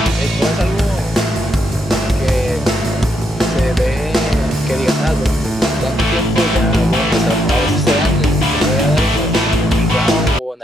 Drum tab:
CC |x-------|--------|--------|--------|
HH |-ooooooo|oooooooo|oooooooo|oooooooo|
SD |--o---o-|--o---o-|--o---o-|--o---o-|
BD |o--oo---|o--oo---|o--oo--o|---oo---|

CC |--------|--------|--------|
HH |oooooooo|oooooooo|oooooooo|
SD |--o---o-|--o---o-|--o---o-|
BD |o--oo---|o--oo---|o--oo--o|